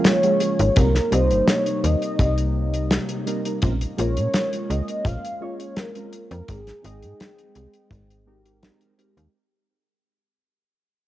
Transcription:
Already playing: C#3 F3 G#3 A#3 C#4 F4 A#4
0.05 C#5, snare, closed hi-hat
0.23 F3 G#3 A#3 C#4 G#4, closed hi-hat
0.40 closed hi-hat
0.59 G#1, closed hi-hat
0.75 C2 C3 G3 A#3 C4 D#4 A#4, kick, closed hi-hat
0.95 snare, closed hi-hat
1.10 C2 C3 G3 A#3 D#4 C5 D#5, closed hi-hat
1.31 G1, closed hi-hat
1.47 C#5, snare, closed hi-hat
1.66 closed hi-hat
1.84 D#2 D#5, closed hi-hat
2.02 closed hi-hat
2.19 C2, kick, closed hi-hat
2.38 closed hi-hat
2.74 closed hi-hat
2.91 snare, closed hi-hat
3.09 closed hi-hat
3.25 G3 A#3 C4 D#4 A#4, closed hi-hat
3.44 G3 A#3 C4 D#4 A#4, closed hi-hat
3.62 A#1 G#3 C4 C#4 F4 A#4, kick, closed hi-hat
3.81 closed hi-hat
3.97 A#1 G#3 A#3 C#4 F4 A#4 C#5, closed hi-hat
4.17 A#2, closed hi-hat
4.34 snare, closed hi-hat
4.53 closed hi-hat
4.70 C#2 D#5, closed hi-hat
4.88 closed hi-hat
5.05 A#1 F5, kick, closed hi-hat
5.25 closed hi-hat
5.40 G#3 A#3 C#4 F4 C#5
5.60 closed hi-hat
5.76 A#4, snare, closed hi-hat
5.95 G#3 C4 C#4 F4 A#4, closed hi-hat
6.13 closed hi-hat
6.31 F2 A#4, closed hi-hat
6.48 G#1 G#3 C4 D#4 G4 G#4 A#4 G5, kick, closed hi-hat
6.67 snare, closed hi-hat
6.82 G#1 G#3 C4 D#4 D#5 G5, closed hi-hat
7.02 G#2, closed hi-hat
7.20 snare, closed hi-hat
7.39 closed hi-hat
7.55 C2, closed hi-hat
7.74 closed hi-hat
7.91 G#1, kick, closed hi-hat
8.11 closed hi-hat
8.26 G#3 C4 D#4 G4 A#4
8.44 G#3 C4 D#4 G4 A#4, closed hi-hat
8.62 G#3 C4 D#4 G4 A#4, snare, closed hi-hat
8.81 closed hi-hat
8.97 G#3 C4 D#4 G4 A#4, closed hi-hat
9.17 D#2, closed hi-hat

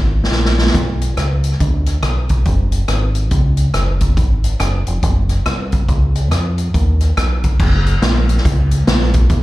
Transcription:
Already playing: G#1
0.24 snare
0.31 A#1, snare
0.45 snare
0.58 snare
0.67 snare
0.74 B1, kick, closed hi-hat
1.01 closed hi-hat
1.17 C#2, cross-stick, closed hi-hat
1.44 closed hi-hat
1.52 cross-stick
1.60 D2, kick, closed hi-hat
1.86 cross-stick, closed hi-hat
2.03 B1, cross-stick, closed hi-hat
2.29 kick, closed hi-hat
2.45 F#1, kick, closed hi-hat
2.72 closed hi-hat
2.88 G#1, cross-stick, closed hi-hat
3.15 closed hi-hat
3.31 C#2, kick, closed hi-hat
3.57 closed hi-hat
3.74 F#1, cross-stick, closed hi-hat
4.01 kick, closed hi-hat
4.17 G#1, kick, closed hi-hat
4.44 closed hi-hat
4.60 F#1, cross-stick, closed hi-hat
4.87 F1, closed hi-hat
5.03 F#1, kick, closed hi-hat
5.29 cross-stick, closed hi-hat
5.46 C2, cross-stick, closed hi-hat
5.72 kick, closed hi-hat
5.88 C#2, kick, closed hi-hat
6.15 closed hi-hat
6.31 F2, cross-stick, closed hi-hat
6.58 closed hi-hat
6.74 D#2, kick, closed hi-hat
7.01 cross-stick, closed hi-hat
7.17 B1, cross-stick, closed hi-hat
7.44 kick, closed hi-hat
7.60 F#1, kick, crash
7.87 closed hi-hat
8.02 A#1, snare, closed hi-hat
8.29 closed hi-hat
8.37 snare
8.45 C#2, kick, closed hi-hat
8.71 closed hi-hat
8.87 A#1, snare, closed hi-hat
9.14 kick, closed hi-hat
9.30 B1, kick, closed hi-hat

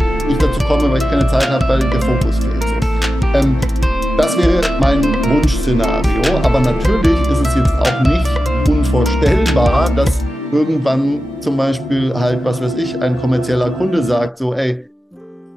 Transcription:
Already playing: D3 A3 C4 E4 F4
0.00 C1 A4
0.20 closed hi-hat
0.40 D1 C5, kick, cross-stick, closed hi-hat
0.60 A1 E4 D5, kick, closed hi-hat
0.80 closed hi-hat
1.00 E5, closed hi-hat
1.21 A1, kick
1.41 F5, clap, closed hi-hat
1.61 A1 E5, kick
1.81 D5, closed hi-hat
1.92 cross-stick
2.01 C5, closed hi-hat
2.21 A1, kick, closed hi-hat
2.41 closed hi-hat
2.61 A#4, closed hi-hat
2.82 A1 A4, kick, open hi-hat
3.02 clap, closed hi-hat
3.22 A1 G4, kick
3.42 closed hi-hat
3.62 A1, kick, cross-stick, closed hi-hat
3.69 closed hi-hat
3.76 closed hi-hat
3.83 D1 D3 F4 C5, kick, closed hi-hat
4.02 closed hi-hat
4.23 D5, closed hi-hat
4.43 D1, kick
4.63 E5, clap, closed hi-hat
4.82 D1 D5, kick
5.03 C5, closed hi-hat
5.14 cross-stick
5.23 A#4, closed hi-hat
5.43 D1, kick, closed hi-hat
5.63 closed hi-hat
5.84 A4, closed hi-hat
6.04 D1 G4, kick, open hi-hat
6.24 clap, closed hi-hat
6.44 C1 A4, kick
6.64 closed hi-hat
6.85 D1 C5, kick, cross-stick, closed hi-hat
7.04 C2 C3 G3 A#3 D4 D5, kick, closed hi-hat
7.24 closed hi-hat
7.45 E5, closed hi-hat
7.65 C2, kick
7.85 F5, clap, closed hi-hat
8.05 C2 E5, kick
8.25 D5, closed hi-hat
8.36 cross-stick
8.46 C5, closed hi-hat
8.66 C2, kick, closed hi-hat
8.85 closed hi-hat
9.06 A#4, closed hi-hat
9.26 C2 A4, kick, open hi-hat
9.46 clap, closed hi-hat
9.66 C2 G4, kick
9.86 closed hi-hat
10.06 C2, kick, cross-stick, closed hi-hat
10.13 closed hi-hat
10.20 closed hi-hat
10.26 D2 D3 C4 F4 E5
13.49 A2 E3 A4

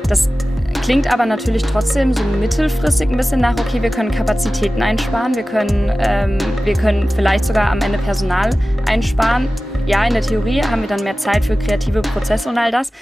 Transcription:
Already playing: C4 F4
0.04 F1 A#4, kick, closed hi-hat
0.40 cross-stick, closed hi-hat
0.57 kick
0.75 snare, closed hi-hat
0.93 cross-stick
1.11 closed hi-hat
1.38 cross-stick
1.45 G#1, closed hi-hat
1.63 snare
1.81 closed hi-hat
1.90 cross-stick, closed hi-hat
2.16 snare, closed hi-hat
2.34 cross-stick
2.51 F1, closed hi-hat
2.86 F1 C5, kick, closed hi-hat
3.14 cross-stick
3.22 closed hi-hat
3.40 kick
3.57 snare, closed hi-hat
3.66 cross-stick
3.92 closed hi-hat
4.10 D#1, cross-stick
4.28 closed hi-hat
4.46 snare
4.63 cross-stick, closed hi-hat
4.98 snare, closed hi-hat
5.07 cross-stick
5.34 closed hi-hat
5.60 cross-stick
5.68 F1 G4, kick, closed hi-hat
6.04 cross-stick, closed hi-hat
6.22 kick
6.40 snare, closed hi-hat
6.58 cross-stick
6.74 C2, closed hi-hat
7.02 cross-stick
7.10 D#4, closed hi-hat
7.28 snare
7.46 F1, closed hi-hat
7.55 cross-stick, closed hi-hat
7.63 kick
7.81 snare, closed hi-hat
7.99 cross-stick
8.16 closed hi-hat
8.43 closed hi-hat
8.51 F1 C5, kick, closed hi-hat
8.78 cross-stick
8.87 closed hi-hat
9.04 kick
9.22 snare, closed hi-hat
9.31 cross-stick
9.57 closed hi-hat
9.74 D#1, cross-stick
9.93 closed hi-hat
10.11 snare
10.28 cross-stick, closed hi-hat
10.63 snare, closed hi-hat
10.72 cross-stick
10.98 closed hi-hat
11.25 cross-stick
11.33 F1 F5, kick, closed hi-hat
11.69 cross-stick, closed hi-hat
11.86 kick
12.04 snare, closed hi-hat
12.22 cross-stick
12.40 closed hi-hat

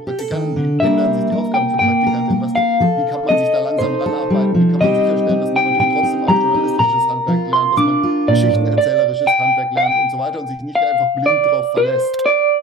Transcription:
Already playing: C3 F5
0.07 G4
0.19 A4
0.31 D#3
0.56 D3
0.80 C3 G3 A#3 E5
0.84 A#4
1.32 G3 A#4
1.54 G5
1.79 G2 A#3 G5
2.07 A#4
2.30 G3 A#4
2.55 A#4 F5
2.80 F3 A4
3.29 C4 A4 D#5
3.79 C3 D#4 C5
4.06 A4
4.30 G3
4.55 F3
4.81 D#3 G3 C4 D#4 G4 D#5
5.29 G3 D#4
5.56 G5
5.79 A#2 C4 G5
6.03 D#4
6.28 G3 G4 A#5
6.54 D#4
6.79 A#2 A#4 A#5
7.28 F3 F4
7.53 C6
7.76 A#2 D4 D6
8.03 F4
8.28 A#2 D5
8.53 A2
8.78 D5
9.27 G5
9.77 G5
10.75 F5
11.26 D5
11.77 C5
12.26 D5

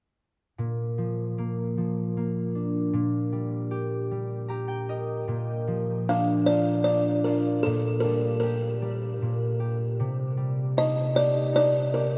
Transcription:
0.58 A#2
0.98 F3
1.38 A#3
1.77 F3
2.17 A#3
2.55 D4
2.93 A#2
3.32 G3
3.71 G4
4.11 G3
4.48 G4 A#5
4.68 G5
4.89 A#4 D#5
5.28 A#2
5.67 F3
6.09 D4 F5
6.46 F4 D5
6.84 D4 D5
7.24 F4 A#4
7.63 A#2 A4
8.00 G3 A#4
8.40 G4 A#4
8.82 G3
9.22 A#2
9.60 G4
10.00 C3
10.37 G3
10.77 D#4 D#5
11.15 G4 D5
11.53 D#4 D5
11.93 G4 A#4

